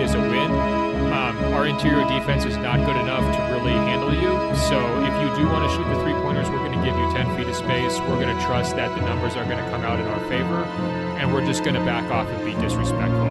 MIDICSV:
0, 0, Header, 1, 14, 480
1, 0, Start_track
1, 0, Tempo, 895522
1, 983, Time_signature, 4, 2, 24, 8
1, 7128, End_track
2, 0, Start_track
2, 0, Title_t, "Violin section"
2, 0, Program_c, 0, 48
2, 2908, Note_on_c, 0, 83, 40
2, 2909, Note_on_c, 0, 88, 42
2, 3858, Note_on_c, 0, 90, 34
2, 6005, Note_off_c, 0, 88, 0
2, 6479, Note_off_c, 0, 90, 0
2, 6484, Note_off_c, 0, 83, 0
2, 6748, Note_on_c, 0, 89, 36
2, 7128, Note_off_c, 0, 89, 0
2, 7128, End_track
3, 0, Start_track
3, 0, Title_t, "Celesta"
3, 0, Program_c, 1, 8
3, 0, Control_c, 1, 64, 127
3, 270, Note_on_c, 1, 83, 36
3, 1685, Note_off_c, 1, 83, 0
3, 2912, Control_c, 1, 64, 0
3, 2914, Note_on_c, 1, 85, 38
3, 3001, Control_c, 1, 64, 127
3, 4327, Note_off_c, 1, 85, 0
3, 4833, Control_c, 1, 64, 0
3, 4932, Control_c, 1, 64, 127
3, 5537, Note_on_c, 1, 77, 23
3, 5538, Note_on_c, 1, 87, 30
3, 6718, Note_off_c, 1, 77, 0
3, 6719, Note_off_c, 1, 87, 0
3, 6743, Note_on_c, 1, 85, 30
3, 6754, Control_c, 1, 64, 0
3, 6826, Control_c, 1, 64, 127
3, 7128, Note_off_c, 1, 85, 0
3, 7128, End_track
4, 0, Start_track
4, 0, Title_t, "Ambient pad"
4, 0, Program_c, 2, 92
4, 0, Note_on_c, 2, 64, 50
4, 0, Note_on_c, 2, 75, 52
4, 0, Note_on_c, 2, 80, 52
4, 965, Note_off_c, 2, 64, 0
4, 970, Note_off_c, 2, 75, 0
4, 970, Note_off_c, 2, 80, 0
4, 976, Note_on_c, 2, 75, 52
4, 976, Note_on_c, 2, 80, 53
4, 981, Note_on_c, 2, 64, 47
4, 2878, Note_off_c, 2, 75, 0
4, 2878, Note_off_c, 2, 80, 0
4, 2881, Note_off_c, 2, 64, 0
4, 2901, Note_on_c, 2, 78, 46
4, 2904, Note_on_c, 2, 64, 53
4, 2904, Note_on_c, 2, 71, 54
4, 4802, Note_off_c, 2, 64, 0
4, 4822, Note_off_c, 2, 78, 0
4, 4824, Note_off_c, 2, 71, 0
4, 4825, Note_on_c, 2, 63, 48
4, 4825, Note_on_c, 2, 72, 47
4, 4825, Note_on_c, 2, 81, 47
4, 6744, Note_off_c, 2, 63, 0
4, 6744, Note_off_c, 2, 72, 0
4, 6744, Note_off_c, 2, 81, 0
4, 7128, End_track
5, 0, Start_track
5, 0, Title_t, "Violin section"
5, 0, Program_c, 3, 48
5, 35, Note_on_c, 3, 75, 49
5, 261, Note_off_c, 3, 75, 0
5, 267, Note_on_c, 3, 75, 43
5, 500, Note_off_c, 3, 75, 0
5, 514, Note_on_c, 3, 75, 41
5, 744, Note_off_c, 3, 75, 0
5, 757, Note_on_c, 3, 75, 48
5, 986, Note_off_c, 3, 75, 0
5, 997, Note_on_c, 3, 75, 41
5, 1222, Note_off_c, 3, 75, 0
5, 1228, Note_on_c, 3, 75, 45
5, 1461, Note_off_c, 3, 75, 0
5, 1476, Note_on_c, 3, 75, 50
5, 1705, Note_off_c, 3, 75, 0
5, 1715, Note_on_c, 3, 75, 42
5, 1944, Note_off_c, 3, 75, 0
5, 1951, Note_on_c, 3, 75, 48
5, 2182, Note_off_c, 3, 75, 0
5, 2193, Note_on_c, 3, 75, 43
5, 2423, Note_off_c, 3, 75, 0
5, 2431, Note_on_c, 3, 75, 47
5, 2662, Note_off_c, 3, 75, 0
5, 2668, Note_on_c, 3, 75, 45
5, 2901, Note_off_c, 3, 75, 0
5, 2913, Note_on_c, 3, 71, 43
5, 3143, Note_off_c, 3, 71, 0
5, 3153, Note_on_c, 3, 71, 38
5, 3379, Note_off_c, 3, 71, 0
5, 3385, Note_on_c, 3, 71, 39
5, 3619, Note_off_c, 3, 71, 0
5, 3637, Note_on_c, 3, 71, 34
5, 3865, Note_off_c, 3, 71, 0
5, 3877, Note_on_c, 3, 71, 37
5, 4101, Note_off_c, 3, 71, 0
5, 4107, Note_on_c, 3, 71, 36
5, 4340, Note_off_c, 3, 71, 0
5, 4355, Note_on_c, 3, 71, 33
5, 4584, Note_off_c, 3, 71, 0
5, 4596, Note_on_c, 3, 71, 33
5, 4825, Note_off_c, 3, 71, 0
5, 4836, Note_on_c, 3, 69, 31
5, 5058, Note_off_c, 3, 69, 0
5, 5064, Note_on_c, 3, 69, 30
5, 5299, Note_off_c, 3, 69, 0
5, 5311, Note_on_c, 3, 69, 30
5, 5542, Note_off_c, 3, 69, 0
5, 5553, Note_on_c, 3, 69, 30
5, 5783, Note_off_c, 3, 69, 0
5, 5796, Note_on_c, 3, 69, 32
5, 6021, Note_off_c, 3, 69, 0
5, 6028, Note_on_c, 3, 69, 28
5, 6261, Note_off_c, 3, 69, 0
5, 6269, Note_on_c, 3, 69, 28
5, 6501, Note_off_c, 3, 69, 0
5, 6515, Note_on_c, 3, 69, 28
5, 6743, Note_on_c, 3, 73, 32
5, 6744, Note_off_c, 3, 69, 0
5, 7128, Note_off_c, 3, 73, 0
5, 7128, End_track
6, 0, Start_track
6, 0, Title_t, "Violin section"
6, 0, Program_c, 4, 48
6, 27, Note_on_c, 4, 64, 48
6, 257, Note_off_c, 4, 64, 0
6, 263, Note_on_c, 4, 64, 49
6, 498, Note_off_c, 4, 64, 0
6, 505, Note_on_c, 4, 64, 45
6, 730, Note_off_c, 4, 64, 0
6, 736, Note_on_c, 4, 64, 44
6, 972, Note_off_c, 4, 64, 0
6, 978, Note_on_c, 4, 64, 53
6, 1212, Note_off_c, 4, 64, 0
6, 1219, Note_on_c, 4, 64, 44
6, 1456, Note_off_c, 4, 64, 0
6, 1463, Note_on_c, 4, 64, 48
6, 1694, Note_off_c, 4, 64, 0
6, 1700, Note_on_c, 4, 64, 43
6, 1937, Note_off_c, 4, 64, 0
6, 1943, Note_on_c, 4, 64, 45
6, 2178, Note_off_c, 4, 64, 0
6, 2187, Note_on_c, 4, 64, 46
6, 2420, Note_off_c, 4, 64, 0
6, 2429, Note_on_c, 4, 64, 43
6, 2660, Note_off_c, 4, 64, 0
6, 2666, Note_on_c, 4, 64, 40
6, 2898, Note_off_c, 4, 64, 0
6, 2904, Note_on_c, 4, 64, 47
6, 3134, Note_off_c, 4, 64, 0
6, 3141, Note_on_c, 4, 64, 36
6, 3375, Note_off_c, 4, 64, 0
6, 3382, Note_on_c, 4, 64, 38
6, 3618, Note_off_c, 4, 64, 0
6, 3630, Note_on_c, 4, 64, 40
6, 3860, Note_off_c, 4, 64, 0
6, 3866, Note_on_c, 4, 64, 35
6, 4100, Note_off_c, 4, 64, 0
6, 4105, Note_on_c, 4, 64, 35
6, 4339, Note_off_c, 4, 64, 0
6, 4347, Note_on_c, 4, 64, 33
6, 4580, Note_off_c, 4, 64, 0
6, 4590, Note_on_c, 4, 64, 32
6, 4821, Note_off_c, 4, 64, 0
6, 4823, Note_on_c, 4, 63, 38
6, 5058, Note_off_c, 4, 63, 0
6, 5071, Note_on_c, 4, 63, 29
6, 5294, Note_off_c, 4, 63, 0
6, 5301, Note_on_c, 4, 63, 29
6, 5531, Note_off_c, 4, 63, 0
6, 5537, Note_on_c, 4, 63, 32
6, 5768, Note_off_c, 4, 63, 0
6, 5774, Note_on_c, 4, 63, 33
6, 6010, Note_off_c, 4, 63, 0
6, 6016, Note_on_c, 4, 63, 33
6, 6253, Note_off_c, 4, 63, 0
6, 6259, Note_on_c, 4, 63, 32
6, 6489, Note_off_c, 4, 63, 0
6, 6496, Note_on_c, 4, 63, 29
6, 6734, Note_off_c, 4, 63, 0
6, 6738, Note_on_c, 4, 65, 48
6, 7128, Note_off_c, 4, 65, 0
6, 7128, End_track
7, 0, Start_track
7, 0, Title_t, "French horn section"
7, 0, Program_c, 5, 60
7, 6734, Note_on_c, 5, 61, 44
7, 6739, Note_on_c, 5, 65, 46
7, 7128, Note_off_c, 5, 61, 0
7, 7128, Note_off_c, 5, 65, 0
7, 7128, End_track
8, 0, Start_track
8, 0, Title_t, "Viola section"
8, 0, Program_c, 6, 48
8, 24, Note_on_c, 6, 56, 47
8, 258, Note_off_c, 6, 56, 0
8, 265, Note_on_c, 6, 56, 49
8, 496, Note_off_c, 6, 56, 0
8, 502, Note_on_c, 6, 56, 45
8, 732, Note_off_c, 6, 56, 0
8, 738, Note_on_c, 6, 56, 46
8, 976, Note_off_c, 6, 56, 0
8, 984, Note_on_c, 6, 56, 46
8, 1219, Note_off_c, 6, 56, 0
8, 1226, Note_on_c, 6, 56, 44
8, 1458, Note_off_c, 6, 56, 0
8, 1465, Note_on_c, 6, 56, 46
8, 1697, Note_off_c, 6, 56, 0
8, 1703, Note_on_c, 6, 56, 49
8, 1938, Note_off_c, 6, 56, 0
8, 1946, Note_on_c, 6, 56, 44
8, 2180, Note_off_c, 6, 56, 0
8, 2191, Note_on_c, 6, 56, 39
8, 2420, Note_off_c, 6, 56, 0
8, 2426, Note_on_c, 6, 56, 49
8, 2660, Note_off_c, 6, 56, 0
8, 2670, Note_on_c, 6, 56, 44
8, 2902, Note_off_c, 6, 56, 0
8, 2905, Note_on_c, 6, 54, 44
8, 3139, Note_off_c, 6, 54, 0
8, 3148, Note_on_c, 6, 54, 41
8, 3377, Note_off_c, 6, 54, 0
8, 3383, Note_on_c, 6, 54, 39
8, 3616, Note_off_c, 6, 54, 0
8, 3622, Note_on_c, 6, 54, 38
8, 3855, Note_off_c, 6, 54, 0
8, 3862, Note_on_c, 6, 54, 38
8, 4098, Note_off_c, 6, 54, 0
8, 4106, Note_on_c, 6, 54, 34
8, 4337, Note_off_c, 6, 54, 0
8, 4344, Note_on_c, 6, 54, 35
8, 4572, Note_off_c, 6, 54, 0
8, 4579, Note_on_c, 6, 54, 32
8, 4816, Note_off_c, 6, 54, 0
8, 4820, Note_on_c, 6, 53, 32
8, 5051, Note_off_c, 6, 53, 0
8, 5058, Note_on_c, 6, 53, 31
8, 5295, Note_off_c, 6, 53, 0
8, 5302, Note_on_c, 6, 53, 29
8, 5538, Note_off_c, 6, 53, 0
8, 5544, Note_on_c, 6, 53, 30
8, 5779, Note_off_c, 6, 53, 0
8, 5785, Note_on_c, 6, 53, 28
8, 6017, Note_off_c, 6, 53, 0
8, 6024, Note_on_c, 6, 53, 29
8, 6257, Note_off_c, 6, 53, 0
8, 6263, Note_on_c, 6, 53, 32
8, 6496, Note_off_c, 6, 53, 0
8, 6502, Note_on_c, 6, 53, 32
8, 6732, Note_off_c, 6, 53, 0
8, 6738, Note_on_c, 6, 53, 37
8, 7128, Note_off_c, 6, 53, 0
8, 7128, End_track
9, 0, Start_track
9, 0, Title_t, "Cello section"
9, 0, Program_c, 7, 48
9, 23, Note_on_c, 7, 49, 46
9, 167, Note_off_c, 7, 49, 0
9, 260, Note_on_c, 7, 61, 46
9, 405, Note_off_c, 7, 61, 0
9, 497, Note_on_c, 7, 49, 63
9, 643, Note_off_c, 7, 49, 0
9, 743, Note_on_c, 7, 61, 46
9, 887, Note_off_c, 7, 61, 0
9, 981, Note_on_c, 7, 49, 60
9, 1125, Note_off_c, 7, 49, 0
9, 1221, Note_on_c, 7, 49, 45
9, 1366, Note_off_c, 7, 49, 0
9, 1464, Note_on_c, 7, 49, 44
9, 1608, Note_off_c, 7, 49, 0
9, 1702, Note_on_c, 7, 49, 65
9, 1846, Note_off_c, 7, 49, 0
9, 1942, Note_on_c, 7, 49, 43
9, 2086, Note_off_c, 7, 49, 0
9, 2182, Note_on_c, 7, 61, 42
9, 2326, Note_off_c, 7, 61, 0
9, 2417, Note_on_c, 7, 49, 53
9, 2563, Note_off_c, 7, 49, 0
9, 2662, Note_on_c, 7, 61, 47
9, 2806, Note_off_c, 7, 61, 0
9, 2899, Note_on_c, 7, 40, 58
9, 3044, Note_off_c, 7, 40, 0
9, 3143, Note_on_c, 7, 40, 42
9, 3287, Note_off_c, 7, 40, 0
9, 3385, Note_on_c, 7, 40, 36
9, 3528, Note_off_c, 7, 40, 0
9, 3624, Note_on_c, 7, 40, 48
9, 3768, Note_off_c, 7, 40, 0
9, 3863, Note_on_c, 7, 40, 33
9, 4007, Note_off_c, 7, 40, 0
9, 4096, Note_on_c, 7, 52, 32
9, 4242, Note_off_c, 7, 52, 0
9, 4340, Note_on_c, 7, 40, 42
9, 4485, Note_off_c, 7, 40, 0
9, 4578, Note_on_c, 7, 52, 33
9, 4724, Note_off_c, 7, 52, 0
9, 4816, Note_on_c, 7, 41, 41
9, 4962, Note_off_c, 7, 41, 0
9, 5057, Note_on_c, 7, 41, 31
9, 5203, Note_off_c, 7, 41, 0
9, 5295, Note_on_c, 7, 41, 30
9, 5441, Note_off_c, 7, 41, 0
9, 5535, Note_on_c, 7, 41, 43
9, 5682, Note_off_c, 7, 41, 0
9, 5773, Note_on_c, 7, 41, 27
9, 5920, Note_off_c, 7, 41, 0
9, 6016, Note_on_c, 7, 53, 32
9, 6162, Note_off_c, 7, 53, 0
9, 6254, Note_on_c, 7, 41, 39
9, 6400, Note_off_c, 7, 41, 0
9, 6499, Note_on_c, 7, 53, 28
9, 6644, Note_off_c, 7, 53, 0
9, 6740, Note_on_c, 7, 46, 52
9, 6885, Note_off_c, 7, 46, 0
9, 6976, Note_on_c, 7, 46, 36
9, 7122, Note_off_c, 7, 46, 0
9, 7128, End_track
10, 0, Start_track
10, 0, Title_t, "Timpani"
10, 0, Program_c, 8, 47
10, 6734, Note_on_c, 8, 46, 68
10, 7128, Note_off_c, 8, 46, 0
10, 7128, End_track
11, 0, Start_track
11, 0, Title_t, "Cello section"
11, 0, Program_c, 10, 48
11, 25, Note_on_c, 10, 37, 49
11, 68, Note_off_c, 10, 37, 0
11, 264, Note_on_c, 10, 37, 44
11, 307, Note_off_c, 10, 37, 0
11, 506, Note_on_c, 10, 37, 52
11, 549, Note_off_c, 10, 37, 0
11, 742, Note_on_c, 10, 37, 46
11, 785, Note_off_c, 10, 37, 0
11, 983, Note_on_c, 10, 37, 51
11, 1026, Note_off_c, 10, 37, 0
11, 1218, Note_on_c, 10, 37, 45
11, 1261, Note_off_c, 10, 37, 0
11, 1456, Note_on_c, 10, 37, 46
11, 1499, Note_off_c, 10, 37, 0
11, 1700, Note_on_c, 10, 37, 52
11, 1743, Note_off_c, 10, 37, 0
11, 1940, Note_on_c, 10, 37, 46
11, 1983, Note_off_c, 10, 37, 0
11, 2179, Note_on_c, 10, 37, 47
11, 2221, Note_off_c, 10, 37, 0
11, 2413, Note_on_c, 10, 37, 46
11, 2456, Note_off_c, 10, 37, 0
11, 2653, Note_on_c, 10, 37, 45
11, 2696, Note_off_c, 10, 37, 0
11, 2894, Note_on_c, 10, 40, 44
11, 2937, Note_off_c, 10, 40, 0
11, 3136, Note_on_c, 10, 40, 44
11, 3179, Note_off_c, 10, 40, 0
11, 3375, Note_on_c, 10, 40, 38
11, 3418, Note_off_c, 10, 40, 0
11, 3617, Note_on_c, 10, 40, 42
11, 3660, Note_off_c, 10, 40, 0
11, 3858, Note_on_c, 10, 40, 39
11, 3901, Note_off_c, 10, 40, 0
11, 4093, Note_on_c, 10, 40, 39
11, 4136, Note_off_c, 10, 40, 0
11, 4335, Note_on_c, 10, 40, 34
11, 4378, Note_off_c, 10, 40, 0
11, 4575, Note_on_c, 10, 40, 35
11, 4618, Note_off_c, 10, 40, 0
11, 4816, Note_on_c, 10, 41, 36
11, 4859, Note_off_c, 10, 41, 0
11, 5055, Note_on_c, 10, 41, 32
11, 5098, Note_off_c, 10, 41, 0
11, 5299, Note_on_c, 10, 41, 31
11, 5342, Note_off_c, 10, 41, 0
11, 5540, Note_on_c, 10, 41, 31
11, 5583, Note_off_c, 10, 41, 0
11, 5780, Note_on_c, 10, 41, 33
11, 5823, Note_off_c, 10, 41, 0
11, 6019, Note_on_c, 10, 41, 31
11, 6062, Note_off_c, 10, 41, 0
11, 6260, Note_on_c, 10, 41, 32
11, 6303, Note_off_c, 10, 41, 0
11, 6501, Note_on_c, 10, 41, 30
11, 6544, Note_off_c, 10, 41, 0
11, 6739, Note_on_c, 10, 46, 35
11, 7128, Note_off_c, 10, 46, 0
11, 7128, End_track
12, 0, Start_track
12, 0, Title_t, "Double bass section"
12, 0, Program_c, 11, 48
12, 29, Note_on_c, 11, 37, 52
12, 72, Note_off_c, 11, 37, 0
12, 269, Note_on_c, 11, 37, 49
12, 312, Note_off_c, 11, 37, 0
12, 510, Note_on_c, 11, 37, 58
12, 553, Note_off_c, 11, 37, 0
12, 751, Note_on_c, 11, 37, 53
12, 794, Note_off_c, 11, 37, 0
12, 980, Note_on_c, 11, 37, 55
12, 1023, Note_off_c, 11, 37, 0
12, 1224, Note_on_c, 11, 37, 55
12, 1266, Note_off_c, 11, 37, 0
12, 1467, Note_on_c, 11, 37, 54
12, 1510, Note_off_c, 11, 37, 0
12, 1705, Note_on_c, 11, 37, 44
12, 1748, Note_off_c, 11, 37, 0
12, 1942, Note_on_c, 11, 37, 47
12, 1985, Note_off_c, 11, 37, 0
12, 2188, Note_on_c, 11, 37, 50
12, 2231, Note_off_c, 11, 37, 0
12, 2429, Note_on_c, 11, 37, 53
12, 2472, Note_off_c, 11, 37, 0
12, 2664, Note_on_c, 11, 37, 53
12, 2707, Note_off_c, 11, 37, 0
12, 2905, Note_on_c, 11, 28, 51
12, 2948, Note_off_c, 11, 28, 0
12, 3143, Note_on_c, 11, 28, 49
12, 3186, Note_off_c, 11, 28, 0
12, 3384, Note_on_c, 11, 28, 47
12, 3427, Note_off_c, 11, 28, 0
12, 3624, Note_on_c, 11, 28, 40
12, 3667, Note_off_c, 11, 28, 0
12, 3860, Note_on_c, 11, 28, 45
12, 3903, Note_off_c, 11, 28, 0
12, 4103, Note_on_c, 11, 28, 36
12, 4146, Note_off_c, 11, 28, 0
12, 4342, Note_on_c, 11, 28, 43
12, 4385, Note_off_c, 11, 28, 0
12, 4578, Note_on_c, 11, 28, 37
12, 4621, Note_off_c, 11, 28, 0
12, 4817, Note_on_c, 11, 29, 34
12, 4860, Note_off_c, 11, 29, 0
12, 5058, Note_on_c, 11, 29, 37
12, 5101, Note_off_c, 11, 29, 0
12, 5302, Note_on_c, 11, 29, 31
12, 5345, Note_off_c, 11, 29, 0
12, 5543, Note_on_c, 11, 29, 32
12, 5586, Note_off_c, 11, 29, 0
12, 5782, Note_on_c, 11, 29, 33
12, 5825, Note_off_c, 11, 29, 0
12, 6022, Note_on_c, 11, 29, 29
12, 6065, Note_off_c, 11, 29, 0
12, 6264, Note_on_c, 11, 29, 35
12, 6307, Note_off_c, 11, 29, 0
12, 6495, Note_on_c, 11, 29, 35
12, 6538, Note_off_c, 11, 29, 0
12, 6735, Note_on_c, 11, 34, 46
12, 7128, Note_off_c, 11, 34, 0
12, 7128, End_track
13, 0, Start_track
13, 0, Title_t, "Reverse cymbal"
13, 0, Program_c, 12, 119
13, 4818, Note_on_c, 12, 60, 36
13, 6741, Note_off_c, 12, 60, 0
13, 7128, End_track
14, 0, Start_track
14, 0, Title_t, "Sub drop"
14, 0, Program_c, 13, 103
14, 6735, Note_on_c, 13, 60, 48
14, 7128, Note_off_c, 13, 60, 0
14, 7128, End_track
0, 0, End_of_file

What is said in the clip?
is a win. Um, our interior defense is not good enough to really handle you. So if you do want to shoot the three pointers, we're going to give you 10 feet of space. We're going to trust that the numbers are going to come out in our favor, and we're just going to back off and be disrespectful.